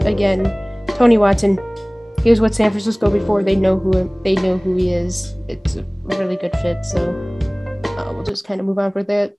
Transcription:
0.00 1.34 G1 medium
0.00 3.00 G3 medium
0.00 3.01 D4 medium
0.00 3.02 F4 medium
0.00 3.03 G4 medium
0.00 0.42 D5 loud
0.00 0.25 G5 medium
0.00 kick loud
0.00 closed hi-hat medium
0.05 3.04 A#4 medium
0.05 0.12 B4 medium
0.13 3.08 C5 medium
0.39 0.45 D#5 medium
0.44 0.85 E5 loud
0.44 kick medium
0.44 closed hi-hat medium
0.87 1.53 D5 medium
0.87 cross-stick loud
0.87 closed hi-hat medium
1.31 2.07 A1 medium
1.31 kick loud
1.31 closed hi-hat medium
1.58 3.02 A#4 medium
1.76 closed hi-hat medium
2.18 2.56 G1 medium
2.18 kick medium
2.18 closed hi-hat medium
2.62 cross-stick loud
2.62 closed hi-hat medium
3.02 6.48 F3 medium
3.02 6.49 D4 medium
3.02 open hi-hat soft
3.06 3.28 F1 loud
3.06 6.50 E4 medium
3.06 6.51 A4 medium
3.06 kick loud
3.11 6.52 C5 medium
3.49 4.76 F1 medium
3.49 closed hi-hat medium
3.92 kick medium
3.92 closed hi-hat medium
4.35 cross-stick loud
4.35 closed hi-hat medium
4.79 5.54 G1 medium
4.79 closed hi-hat medium
5.24 closed hi-hat medium
5.66 6.03 F1 medium
5.66 kick medium
5.66 closed hi-hat medium
6.10 6.55 D5 loud
6.10 cross-stick loud
6.10 closed hi-hat medium
6.53 6.91 G#1 medium
6.53 6.92 E5 loud
6.53 kick medium
6.53 closed hi-hat medium
6.91 8.29 G3 medium
6.91 8.29 D4 medium
6.91 6.97 D5 medium
6.96 8.29 G1 loud
6.96 8.29 A#3 medium
6.96 8.29 F4 medium
6.96 8.29 G4 medium
6.96 7.65 C5 loud
6.96 kick loud
6.96 closed hi-hat medium
7.02 8.29 C5 medium
7.40 kick medium
7.40 closed hi-hat medium
7.66 7.71 C5 medium
7.83 8.29 A#4 medium
7.83 cross-stick loud
7.83 closed hi-hat medium

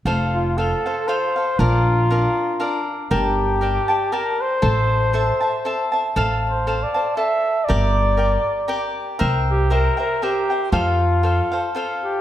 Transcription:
0.05 0.72 F1 medium
0.05 0.57 F4 medium
0.05 0.57 A4 medium
0.05 0.57 C5 medium
0.05 0.59 F5 medium
0.34 0.59 F4 medium
0.58 0.85 F4 soft
0.58 1.10 A4 medium
0.58 0.85 A4 soft
0.58 0.85 C5 medium
0.58 0.85 F5 soft
0.86 1.07 A4 soft
0.86 1.08 C5 soft
0.86 1.08 F5 soft
1.08 1.35 F4 soft
1.08 1.36 A4 soft
1.08 1.61 C5 medium
1.08 1.36 C5 soft
1.08 1.35 F5 medium
1.36 1.59 A4 soft
1.36 1.59 C5 soft
1.36 1.59 F5 soft
1.59 2.25 A#1 medium
1.59 2.10 D4 medium
1.59 2.88 F4 medium
1.59 2.10 A#4 medium
1.59 2.12 D5 medium
1.59 2.10 F5 medium
2.10 2.59 D4 soft
2.10 2.59 A#4 medium
2.10 2.61 D5 medium
2.10 2.59 F5 soft
2.60 3.10 D4 medium
2.60 3.10 A#4 medium
2.60 3.10 D5 medium
2.60 3.10 F5 medium
3.11 3.77 G1 medium
3.11 4.15 G4 medium
3.11 3.60 A#4 medium
3.11 3.60 D5 medium
3.11 3.61 G5 medium
3.11 3.63 A5 medium
3.61 3.89 A#4 soft
3.61 3.89 D5 soft
3.61 3.88 G5 soft
3.61 3.87 A5 medium
3.88 4.11 D5 soft
3.88 4.12 G5 soft
3.88 4.12 A5 soft
4.12 4.62 A#4 soft
4.12 4.43 A#4 medium
4.12 4.62 D5 medium
4.12 4.62 G5 medium
4.12 4.62 A5 medium
4.41 5.94 C5 medium
4.62 5.29 A1 medium
4.62 5.13 A4 medium
4.62 5.13 C5 medium
4.62 5.13 E5 medium
4.62 5.14 A5 medium
5.13 5.42 A4 medium
5.13 5.41 C5 soft
5.13 5.40 E5 medium
5.13 5.39 A5 medium
5.41 5.64 C5 soft
5.41 5.65 E5 soft
5.41 5.64 A5 soft
5.65 5.93 A4 soft
5.65 5.92 C5 soft
5.65 5.92 E5 medium
5.65 5.91 A5 medium
5.92 6.15 C5 soft
5.92 6.16 E5 soft
5.92 6.16 A5 soft
6.16 6.83 A1 medium
6.16 6.66 A4 medium
6.16 6.66 C5 medium
6.16 6.66 F5 medium
6.16 6.67 A5 medium
6.50 6.84 C5 medium
6.67 6.95 A4 soft
6.67 6.95 C5 soft
6.67 6.93 F5 soft
6.67 6.93 A5 soft
6.83 7.16 D5 medium
6.94 7.16 C5 soft
6.94 7.18 F5 soft
6.94 7.18 A5 soft
7.16 7.68 A4 medium
7.16 7.68 C5 medium
7.16 7.66 E5 medium
7.16 7.69 A5 soft
7.65 8.18 G4 medium
7.65 8.17 A#4 medium
7.65 8.96 D5 medium
7.70 8.35 G1 medium
7.70 8.18 D5 medium
7.70 8.18 G5 medium
8.17 8.68 G4 soft
8.17 8.67 A#4 soft
8.17 8.68 D5 soft
8.17 8.69 G5 soft
8.68 9.19 G4 medium
8.68 9.18 A#4 medium
8.68 9.20 D5 medium
8.68 9.19 G5 medium
9.19 9.87 C2 medium
9.19 9.69 A#4 medium
9.19 9.70 C5 medium
9.19 9.70 E5 medium
9.19 9.71 G5 medium
9.51 9.71 G4 medium
9.70 9.99 A#4 medium
9.70 9.98 A#4 medium
9.70 9.98 C5 medium
9.70 9.97 E5 soft
9.70 9.96 G5 medium
9.97 10.25 A#4 medium
9.97 10.22 C5 soft
9.97 10.22 E5 soft
9.97 10.21 G5 soft
10.22 10.71 G4 medium
10.22 10.50 A#4 medium
10.22 10.50 C5 medium
10.22 10.50 E5 medium
10.22 10.49 G5 medium
10.50 10.71 C5 soft
10.50 10.72 E5 soft
10.50 10.73 G5 soft
10.72 11.39 F2 medium
10.72 11.71 F4 medium
10.72 11.23 F4 medium
10.72 11.23 A4 medium
10.72 11.24 C5 medium
10.72 11.24 F5 medium
11.23 11.52 F4 soft
11.23 11.52 A4 soft
11.23 11.52 C5 soft
11.23 11.50 F5 soft
11.52 11.75 A4 soft
11.52 11.75 C5 soft
11.52 11.75 F5 soft
11.75 12.20 F4 medium
11.75 12.20 A4 medium
11.75 12.20 C5 medium
11.75 12.20 F5 medium
12.04 12.20 G4 medium

